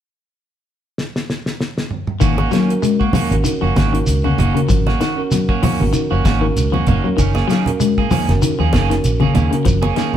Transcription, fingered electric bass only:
2.22 2.46 G#1 medium
3.31 3.42 G#1 medium
3.62 3.73 F#1 medium
3.77 4.01 G#1 medium
4.08 4.32 C#2 medium
4.39 4.52 F#1 medium
4.70 4.94 G#1 medium
5.80 5.91 G#1 medium
6.11 6.22 F#1 medium
6.25 6.49 G#1 loud
6.56 6.80 C#2 medium
6.87 7.00 F#1 medium
7.19 7.43 F#1 medium
8.29 8.39 F#1 loud
8.59 8.70 D#2 medium
8.74 8.98 F#1 medium
9.04 9.28 A#1 medium
9.35 9.49 D#2 medium
9.66 9.90 F#1 medium

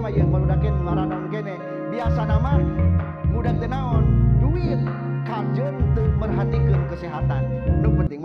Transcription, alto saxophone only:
0.00 0.14 A#4 loud
0.12 0.20 B4 medium
0.19 1.33 C5 loud
1.60 3.42 C#5 loud
3.94 4.35 G#4 loud
4.34 4.41 E4 medium
4.40 5.35 F4 loud
5.33 5.82 G4 medium
5.81 6.29 G#4 medium
6.27 6.76 A#4 loud
6.74 7.70 C5 loud
7.68 8.07 C#5 loud

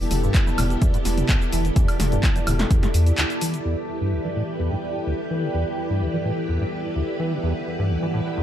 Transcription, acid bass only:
0.23 0.36 G2 medium
0.34 0.41 D2 medium
0.47 0.50 E3 medium
0.58 0.65 A2 medium
0.82 0.92 E2 medium
0.94 0.98 G2 medium
1.29 1.36 D2 medium
1.53 1.66 E3 medium
1.65 1.71 D3 medium
1.76 1.86 E2 medium
2.12 2.25 G2 medium
2.23 2.30 D2 medium
2.36 2.40 E3 medium
2.47 2.54 A2 medium
2.71 2.81 E2 medium
2.83 2.87 G2 medium
3.18 3.25 D2 medium
3.42 3.55 E3 medium
3.54 3.60 D3 medium
3.65 3.75 E2 medium
4.01 4.14 G2 medium
4.12 4.19 D2 medium
4.25 4.28 E3 medium
4.36 4.43 A2 medium
4.59 4.70 E2 medium
4.72 4.76 G2 medium
5.07 5.14 D2 medium
5.30 5.44 E3 medium
5.43 5.49 D3 medium
5.54 5.64 E2 medium
5.90 6.03 G2 medium
6.01 6.08 D2 medium
6.14 6.17 E3 medium
6.25 6.32 A2 medium
6.48 6.59 E2 medium
6.61 6.65 G2 medium
6.96 7.03 D2 medium
7.19 7.33 E3 medium
7.32 7.38 D3 medium
7.43 7.53 E2 medium
7.79 7.92 G2 medium
7.90 7.97 D2 medium
8.03 8.06 E3 medium
8.14 8.21 A2 medium
8.38 8.42 E2 medium

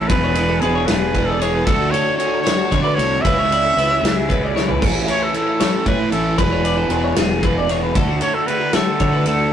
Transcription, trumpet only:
0.08 0.62 B4 loud
0.60 0.87 G#4 medium
0.86 1.27 B4 medium
1.25 1.41 A4 medium
1.40 1.67 G#4 medium
1.65 1.92 A4 loud
1.91 2.17 C#5 loud
2.17 2.42 C#5 medium
2.42 2.80 C#5 loud
2.82 2.96 D5 loud
2.94 3.23 C#5 loud
3.21 4.54 E5 loud
5.10 5.24 C#5 loud
5.23 5.35 A4 medium
5.36 5.89 A4 medium
5.87 6.11 B4 loud
6.11 6.40 A4 medium
6.39 7.17 B4 medium
8.23 8.36 C#5 loud
8.34 8.48 A4 medium
8.47 8.75 B4 loud
8.74 9.26 A4 loud
9.27 9.51 A4 medium

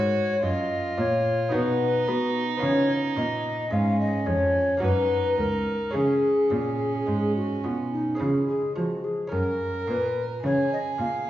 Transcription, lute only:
0.00 0.39 G#2 soft
0.00 1.47 C#4 soft
0.00 1.47 F#4 soft
0.00 1.48 A#4 soft
0.43 0.94 F#2 soft
0.97 1.49 A#2 soft
1.49 2.06 B3 soft
1.49 2.57 D#4 soft
1.49 2.58 F#4 soft
1.54 2.04 B2 soft
2.08 2.56 B3 soft
2.57 4.75 B3 soft
2.57 4.76 C#4 soft
2.57 4.77 F4 soft
2.62 3.13 C#3 soft
3.16 3.67 A#2 soft
3.70 4.22 G#2 soft
4.26 4.78 F2 soft
4.77 5.88 A#3 soft
4.77 5.89 C#4 soft
4.77 5.90 F#4 soft
4.82 5.33 F#2 soft
5.91 6.46 C#3 soft
5.91 8.14 C#4 soft
5.91 8.15 G#4 soft
6.50 7.03 A#2 soft
7.06 7.59 G#2 soft
7.64 8.16 B2 soft
8.15 9.26 G#3 soft
8.15 9.26 C#4 soft
8.15 9.28 G#4 soft
8.19 8.72 C#3 soft
8.75 9.28 F3 soft
9.27 11.29 C#4 soft
9.27 11.29 A#4 soft
9.32 9.83 F#2 soft
9.87 10.39 A#2 soft
10.43 10.95 C#3 soft
10.98 11.29 A#2 soft

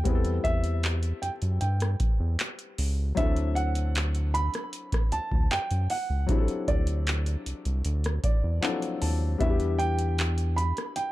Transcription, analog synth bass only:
0.06 0.40 E2 loud
0.45 1.13 E2 loud
1.23 1.30 F#2 soft
1.42 1.59 F#2 medium
1.62 1.96 G2 loud
2.20 2.37 E2 loud
2.79 3.13 C#2 medium
3.17 4.50 D2 loud
5.12 5.20 D2 soft
5.32 5.49 D2 loud
5.51 5.59 F#2 soft
5.71 5.88 F#2 loud
6.10 6.27 C#2 medium
6.68 7.37 D2 loud
7.46 7.54 C2 soft
7.66 7.83 C2 medium
7.85 8.19 D2 loud
8.44 8.61 E2 medium
9.02 9.36 D#2 loud
9.41 10.73 E2 loud

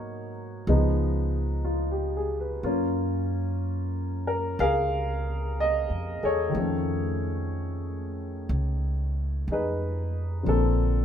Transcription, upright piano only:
0.00 0.67 F#3 soft
0.00 0.68 A#3 soft
0.00 0.67 B3 soft
0.00 0.68 D#4 soft
0.00 0.30 F#4 medium
0.00 0.30 A#4 medium
0.00 0.29 C#5 medium
0.68 2.63 F3 soft
0.68 2.63 G#3 soft
0.68 2.64 B3 soft
0.68 2.64 D#4 medium
1.65 2.10 F4 soft
1.91 2.32 G4 soft
2.17 2.46 G#4 soft
2.40 2.73 B4 soft
2.64 6.54 A#3 soft
2.64 6.55 C#4 medium
2.64 6.54 F4 soft
4.27 4.59 A#4 medium
4.60 6.23 G#4 medium
4.60 6.51 A#4 medium
4.60 5.60 F5 medium
5.60 6.24 D#5 medium
6.23 9.47 G#4 medium
6.23 9.46 A4 soft
6.23 9.47 C#5 medium
6.49 10.45 D#3 soft
6.49 10.43 F3 soft
6.56 10.48 A3 soft
6.56 10.50 C#4 soft
9.51 10.45 D#4 medium
9.51 10.44 G#4 soft
9.51 10.45 B4 medium
10.43 11.05 D3 soft
10.43 11.05 F3 soft
10.43 11.05 A#3 soft
10.48 11.05 C4 soft
10.48 11.05 D4 soft
10.48 11.05 A4 medium

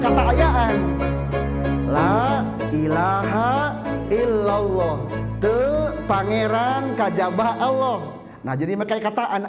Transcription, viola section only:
0.07 0.15 G#3 soft
0.39 0.47 G#3 soft
0.70 0.78 G#3 soft
1.01 1.09 G#3 soft
1.33 1.41 G#3 soft
1.64 1.72 G#3 soft
1.95 2.03 A3 soft
2.27 2.35 A3 soft
2.59 2.67 A3 soft
2.90 2.98 A3 soft
3.21 3.29 A3 soft
3.53 3.61 A3 soft
3.84 3.92 A3 soft
4.17 4.25 A3 soft
4.49 4.57 A3 soft
4.80 4.88 A3 soft
5.12 5.20 A3 soft
5.43 5.51 A3 soft
5.75 9.29 A3 soft
5.75 9.29 E4 soft

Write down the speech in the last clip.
kata ayaan? La ilaha illallah. Te pangeran kajabah Allah. Nah jadi make kataan